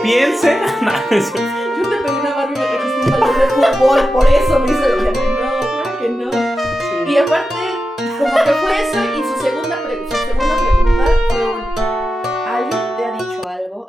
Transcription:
Already playing: F4 A#4
0.42 A#3 A4
0.89 D4 A#4
1.31 C5
1.36 A#3 A#4
1.84 G4
2.08 D4
2.55 C4 D#5
2.78 D5
3.02 G4
3.26 C5
3.50 A4 C5
3.73 G4
4.20 C4 C5
4.67 F#4 D5
5.14 C4 D5
5.62 A4
5.85 F#4
6.32 A#3 F5
6.57 D#5
6.80 F4
7.06 D5
7.27 A#4
7.50 F4 A4
7.98 A#3
8.24 F5
8.46 D#4 D#5
8.93 A#3 D5
9.18 C5
9.40 G4 A#4
9.64 D#4
10.11 A#3 D5
10.38 C5
10.58 F4
10.85 A#4
11.06 A#4
11.30 F4 G4
11.54 F4
11.77 A3 F#4
12.24 D4
12.71 A3
13.19 F#4

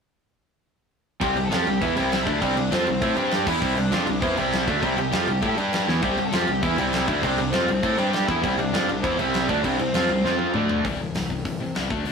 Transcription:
1.20 C2 C3 G3 C4 G4 G5, kick, crash
1.37 C2 C3 G3, crash
1.45 A4 A5
1.50 F2 F3 C4 F4 G4 G5, snare, crash
1.66 C2 C3 G3, crash
1.81 E2 E3 B3 E4 E5, kick, crash
1.95 C2 C3 G3 C4, crash
2.12 E4 E5, snare, crash
2.25 D2 D3 A3 D4, kick, crash
2.40 C2 C3 G3 C4 D4 D5, kick, crash
2.56 C2 C3 G3, crash
2.71 F2 F3 C4 F4 C5, snare, crash
2.86 C2 C3 G3, crash
3.02 A2 A3 E4 A4, kick, crash
3.16 G2 G3 D4 G4, crash
3.31 G4 G5, snare, crash
3.46 E2 E3 B3 E4 E5, kick, crash
3.61 C2 C3 G3 C4, kick, crash
3.76 C2 C3 G3 D4 D5, crash
3.91 F2 F3 C4 F4, snare, crash
4.06 C2 C3 G3, crash
4.20 E2 E3 B3 C4 E4 C5, kick, crash
4.36 C2 C3 G3 C4 E4 E5, crash
4.53 snare, crash
4.67 D2 D3 A3 D4 E4 E5, kick, crash
4.81 C2 C3 G3 C4, kick, crash
4.97 C2 C3 G3 G4 G5, crash
5.11 F2 F3 C4 F4, snare, crash
5.27 C2 C3 G3, crash
5.41 A2 A3 E4 A4, kick, crash
5.56 G2 G3 D4 G4, crash
5.73 snare, crash
5.87 E2 E3 B3 E4, snare
6.02 C2 C3 G3 C4 G4 G5, kick, crash
6.17 C2 C3 G3, crash
6.25 A4 A5
6.32 F2 F3 C4 F4 G4 G5, snare, crash
6.47 C2 C3 G3, crash
6.62 E2 E3 B3 E4 E5, kick, crash
6.77 C2 C3 G3 C4, crash
6.93 E4 E5, snare, crash
7.07 D2 D3 A3 D4, kick, crash
7.22 C2 C3 G3 C4 D4 D5, kick, crash
7.38 C2 C3 G3, crash
7.50 F2 F3 C4 F4 C5, snare, crash
7.67 C2 C3 G3, crash
7.82 A2 A3 E4 A4, kick, crash
7.97 G2 G3 D4 G4, crash
8.10 G4 G5, snare, crash
8.25 E2 E3 B3 E4 E5, kick, crash
8.42 C2 C3 G3 C4, kick, crash
8.57 C2 C3 G3 D4 D5, crash
8.72 F2 F3 C4 F4, snare, crash
8.88 C2 C3 G3, crash
9.02 E2 E3 B3 C4 E4 C5, kick, crash
9.19 C2 C3 G3 C4 E4 E5, crash
9.34 snare, crash
9.48 D2 D3 A3 D4 D5, kick, crash
9.64 C2 C3 G3 C4, kick, crash
9.79 C2 C3 G3 C4 C5, crash
9.94 F2 F3 C4 F4, snare, crash
10.08 C2 C3 G3, crash
10.24 F2 F3 C4 F4, snare
10.39 high tom
10.54 D2 D3 A3 D4, mid tom
10.69 floor tom
10.84 C2 C3 E3 G3, kick, open hi-hat
10.99 G1 C3 E3
11.15 C2 C3 E3, snare, open hi-hat
11.30 C3 E3, kick
11.45 G1 C3 E3, kick, open hi-hat
11.60 C3 E3
11.75 C2 C3 E3 G3, snare, open hi-hat
11.89 D2 D3 A3 D4, kick
12.05 D2 D3 A3 D4, open hi-hat

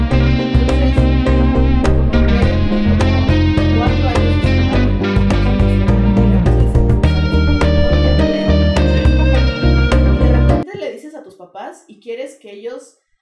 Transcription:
Already playing: A#3 D#4 G4 C5 D5 D#5
0.10 C2 C3 A#3 C4 D#4 G4 C5, cajon slap, cowbell
0.20 A#3
0.26 C4, cajon slap
0.38 A#3 D#4 G4 C5, muted clean electric guitar stroke, cajon slap
0.54 C2 A#3, cajon bass
0.67 C2 A#3 D#4 G4 C5, muted clean electric guitar stroke, cajon slap, cowbell
0.82 C4, cajon slap
0.96 C2 G3 A#3 D#4 G4 C5, cajon bass
1.12 cajon slap
1.25 C2 A#3 D#4 G4 C5, muted clean electric guitar stroke, cowbell
1.40 A#3, cajon slap
1.54 C2 A#3 D#4 G4 C5, cajon slap
1.71 cajon slap
1.83 C2 G3 A#3 D#4 G4 D#5, cajon slap, cowbell
2.00 cajon slap
2.12 C2 A#3 D#4 G4 C5, muted clean electric guitar stroke
2.27 G3 A#3, cajon slap
2.42 F1 G#3 C4 D#4 F4 C5, cajon bass, cowbell
2.71 G#3 D#4 F4 C5, muted clean electric guitar stroke, cajon slap
2.85 F1 A#3, cajon slap
2.99 F1 G#3 C4 D#4 F4 C5, muted clean electric guitar stroke, cajon slap, cowbell
3.14 C4, cajon slap
3.27 F1 G#3 D#4 F4 C5, cajon bass
3.43 cajon slap
3.56 F1 G#3 D#4 F4 D5, muted clean electric guitar stroke, cajon bass, cowbell
3.72 A#3
3.85 F1 G#3 A#3 D4 D#4 F4 C5, cajon bass
4.01 cajon slap
4.14 F1 G#3 D#4 F4 C5, cajon slap, cowbell
4.30 cajon slap
4.42 F1 G#3 C4 D#4 F4 C5, muted clean electric guitar stroke, cajon bass
4.58 A#3, cajon slap
4.71 G1 G2 G3 B3 D4 F4 B4, cajon slap, cowbell
4.87 cajon slap
5.00 G3 D4 F4 G4, muted clean electric guitar stroke, cajon slap
5.04 G3
5.16 G1 A#3, cajon bass
5.30 G1 G3 D4 F4 D5, muted clean electric guitar stroke, cajon slap, cowbell
5.45 B3, cajon slap
5.59 G1 G3 D4 F4 B4, cajon bass
5.74 cajon slap
5.88 A#1 A#2 G#3 D4 F4 A#4, muted clean electric guitar stroke, cajon bass, cajon slap, cowbell
6.03 A#3, cajon slap
6.16 A#1 G#3 A#3 D4 F4 A#4, cajon slap
6.31 cajon slap
6.44 A#1 G#3 D4 F4 G4, cajon bass, cajon slap, cowbell
6.60 cajon bass
6.74 A#1 G#3 D4 F4 A#4, muted clean electric guitar stroke, cajon bass
6.89 A#3, cajon bass
7.03 D#2 D#3 G3 A#3 D4 D#4 A#4, cajon bass, cowbell
7.18 cajon slap
7.32 D#2 G3 D4 D#4 A#4, muted clean electric guitar stroke, cajon slap
7.47 D4
7.61 D#2 G3 D4 D#4 A#4 D5, cajon slap, cowbell
7.76 A#3
7.90 D2 G3 D4 D#4 F4 D5, muted clean electric guitar stroke, cajon slap
8.05 C4
8.18 G3 A#3 D4 D#4 A#4 D#5, cajon slap, cowbell
8.47 D#2 G3 D4 D#4 A#4 D5, muted clean electric guitar stroke, cajon slap
8.62 A#3, cajon slap
8.75 D2 G3 D4 D#4 F4 C5, cajon slap, cowbell
8.90 muted clean electric guitar stroke
9.05 C2 C3 D#3 A#3 D4 D#4 C5 D5, cajon bass
9.19 D#4
9.33 C4 A#4, cajon slap, cowbell
9.49 cajon slap
9.62 C2 A#3 D4 D#4 F4, muted clean electric guitar stroke, cajon slap
9.77 A#3
9.91 C2 A#3 D4 D#4 C5, cajon slap, cowbell
10.06 G3
10.20 C2 A#3 D4 D#4 C5, muted clean electric guitar stroke, cajon slap
10.35 A#3
10.49 G3 A#3 D4 D#4 F4, cajon bass, cowbell

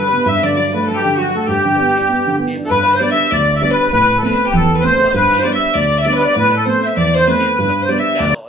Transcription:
Already playing: G2 G3 B4
0.13 B3
0.26 G2 E5
0.43 D3 D5
0.56 F#3 D5
0.73 A3 B4
0.86 F#3 A4
0.94 G4
1.05 D3
1.16 F#3 F#4
1.35 A3 A4
1.47 G2 G4
1.65 D3
1.79 B3
1.96 D4
2.09 B3
2.27 D3
2.39 B3
2.57 D4
2.65 A4
2.70 G2 B4
2.94 C5
3.00 G3 B3 D4 D5
3.10 E5
3.31 D2 D5
3.56 E5
3.61 G3 B3 D4 D5
3.71 B4
3.92 A2 B4
4.18 A4
4.22 A3 B3 C4 B4
4.45 G4 A4
4.52 E2 A4
4.56 A4
4.75 B4
4.82 A3 B3 C4 C5
5.12 G2 B4
5.37 C5
5.44 G3 B3 D4 D5
5.52 E5
5.74 D2 D5
5.98 E5
6.05 G3 B3 D4 D5
6.13 B4
6.22 D5
6.34 A2 B4
6.53 A4
6.65 A3 B3 C4 C5
6.83 E5
6.93 E2 D5 E5
7.00 D5
7.14 C5
7.27 A3 B3 C4 B4
7.58 G2 B4
7.82 C5
7.89 G3 B3 D4 D5
7.98 E5
8.19 D2 D5

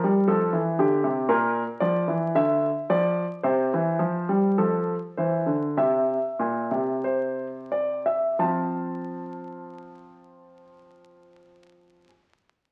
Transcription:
Already playing: A#4
0.04 G3
0.28 F3 A4
0.53 E3
0.79 D3 G4
1.04 C3
1.29 A#2 A#4
1.80 F3 D5
2.08 E3
2.35 D3 E5
2.90 F3 D5
3.43 C3 C5
3.74 E3
3.99 F3
4.29 G3
4.58 F3 A4
5.17 E3 C5
5.46 D3
5.77 C3 E5
6.39 A#2
6.71 C3
7.04 C5
7.72 D5
8.06 E5
8.39 F3 C4 F4 A5

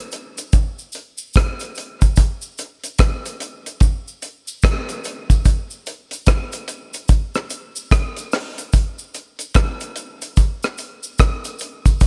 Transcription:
0.12 closed hi-hat, cabasa
0.38 closed hi-hat, cabasa
0.53 kick, closed hi-hat, cabasa
0.79 cabasa
0.92 closed hi-hat, cabasa
1.18 cabasa
1.34 kick, cross-stick, closed hi-hat, cabasa
1.60 closed hi-hat, cabasa
1.75 closed hi-hat, cabasa
2.01 kick, closed hi-hat, cabasa
2.16 kick, closed hi-hat, cabasa
2.42 cabasa
2.58 closed hi-hat, cabasa
2.84 closed hi-hat, cabasa
2.98 kick, cross-stick, closed hi-hat, cabasa
3.26 closed hi-hat, cabasa
3.40 closed hi-hat, cabasa
3.66 closed hi-hat, cabasa
3.80 kick, closed hi-hat, cabasa
4.08 cabasa
4.22 closed hi-hat, cabasa
4.48 cabasa
4.62 kick, cross-stick, closed hi-hat, cabasa
4.89 closed hi-hat, cabasa
5.04 closed hi-hat, cabasa
5.30 kick, closed hi-hat, cabasa
5.45 kick, closed hi-hat, cabasa
5.71 cabasa
5.86 closed hi-hat, cabasa
6.11 closed hi-hat, cabasa
6.26 kick, cross-stick, closed hi-hat, cabasa
6.52 closed hi-hat, cabasa
6.68 closed hi-hat, cabasa
6.93 closed hi-hat, cabasa
7.08 kick, closed hi-hat, cabasa
7.35 cross-stick, cabasa
7.50 closed hi-hat, cabasa
7.76 cabasa
7.91 kick, cross-stick, closed hi-hat, cabasa
8.16 closed hi-hat, cabasa
8.32 cross-stick, open hi-hat, cabasa
8.58 closed hi-hat, cabasa
8.73 kick, closed hi-hat, cabasa
8.99 cabasa
9.14 closed hi-hat, cabasa
9.39 closed hi-hat, cabasa
9.54 kick, cross-stick, closed hi-hat, cabasa
9.80 closed hi-hat, cabasa
9.96 closed hi-hat, cabasa
10.22 closed hi-hat, cabasa
10.37 kick, closed hi-hat, cabasa
10.63 cross-stick, cabasa
10.78 closed hi-hat, cabasa
11.03 cabasa
11.18 kick, cross-stick, closed hi-hat, cabasa
11.45 closed hi-hat, cabasa
11.59 closed hi-hat, cabasa
11.86 kick, closed hi-hat, cabasa
12.01 kick, closed hi-hat, cabasa

